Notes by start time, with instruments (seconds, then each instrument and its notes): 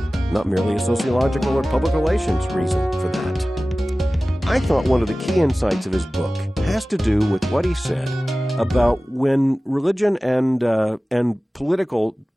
0.13 analog synth bass F#2, twelve-string acoustic guitar A#3, kick, closed hi-hat
0.36 closed hi-hat
0.46 analog synth bass F#2
0.56 tonewheel organ C#3 F3 G#3 A#3, analog synth lead A#3 F4, twelve-string acoustic guitar C#4, closed hi-hat
0.78 analog synth bass F#2, twelve-string acoustic guitar C#4, closed hi-hat
0.99 tonewheel organ C#3 F3 G#3 A#3, analog synth lead C4 G4, snare, closed hi-hat
1.10 analog synth bass F#2
1.21 twelve-string acoustic guitar D#4, kick, closed hi-hat
1.42 analog synth bass C#2, analog synth lead C#4 G#4, snare, closed hi-hat
1.64 twelve-string acoustic guitar C#4, analog synth lead D#4 A#4, kick, snare, closed hi-hat
1.74 analog synth bass C#2
1.85 twelve-string acoustic guitar C#4, analog synth lead F4 C5, kick, closed hi-hat
2.07 analog synth bass C#2, twelve-string acoustic guitar D#4, kick, closed hi-hat
2.28 analog synth bass F#2, twelve-string acoustic guitar A#3, analog synth lead F#4 C#5, kick, closed hi-hat
2.49 tonewheel organ C#3 F3 G#3 A#3, closed hi-hat
2.60 analog synth bass F#2
2.71 twelve-string acoustic guitar C#4, kick, closed hi-hat
2.92 analog synth bass F#2, twelve-string acoustic guitar C#4, closed hi-hat
3.14 tonewheel organ C#3 F3 G#3 A#3, snare, closed hi-hat
3.25 analog synth bass F#2
3.35 twelve-string acoustic guitar D#4, kick, closed hi-hat
3.57 analog synth bass C#2, closed hi-hat, high tom
3.71 kick
3.78 analog synth bass C#2, twelve-string acoustic guitar C#4, closed hi-hat
3.99 analog synth bass D#2, twelve-string acoustic guitar C#4, kick, closed hi-hat
4.14 kick
4.21 analog synth bass F2, twelve-string acoustic guitar D#4, closed hi-hat
4.28 floor tom
4.42 analog synth bass F#2, tonewheel organ C#3 F3 G#3 A#3, twelve-string acoustic guitar A#3, kick, closed hi-hat, crash
4.64 kick, closed hi-hat
4.85 analog synth bass F#2, twelve-string acoustic guitar F#4, kick, closed hi-hat
5.07 tonewheel organ C#3 F3 G#3 A#3, twelve-string acoustic guitar F4, closed hi-hat
5.28 analog synth bass F2, twelve-string acoustic guitar C#4, snare, closed hi-hat
5.50 twelve-string acoustic guitar D#4, kick, closed hi-hat
5.71 analog synth bass F#3, snare, closed hi-hat
5.93 analog synth bass C#2, twelve-string acoustic guitar F4, snare, closed hi-hat
6.14 analog synth bass F#2, twelve-string acoustic guitar C#4, closed hi-hat
6.25 analog synth bass G2
6.35 closed hi-hat
6.57 analog synth bass G#2, tonewheel organ C3 D#3 F#3 A#3, twelve-string acoustic guitar C4, kick, closed hi-hat
6.78 closed hi-hat
6.99 analog synth bass G#2, twelve-string acoustic guitar G#4, kick, snare, closed hi-hat
7.20 twelve-string acoustic guitar F#4, snare, closed hi-hat
7.42 analog synth bass F#2, twelve-string acoustic guitar D#4, snare, closed hi-hat
7.63 twelve-string acoustic guitar F4, tonewheel organ G#5, kick, closed hi-hat
7.85 analog synth bass C3, tonewheel organ F#5, closed hi-hat
8.06 twelve-string acoustic guitar F#4, tonewheel organ F#5, closed hi-hat
8.28 twelve-string acoustic guitar D#4, tonewheel organ F5, closed hi-hat
8.49 tonewheel organ D#5, closed hi-hat
8.60 analog synth bass F2
8.70 analog synth bass F#1, tonewheel organ C#3 F3 G#3 A#3, twelve-string acoustic guitar F#4, kick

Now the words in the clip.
not merely a sociological or public relations reason for that. I thought one of the key insights of his book has to do with what he said about when religion and uh, and political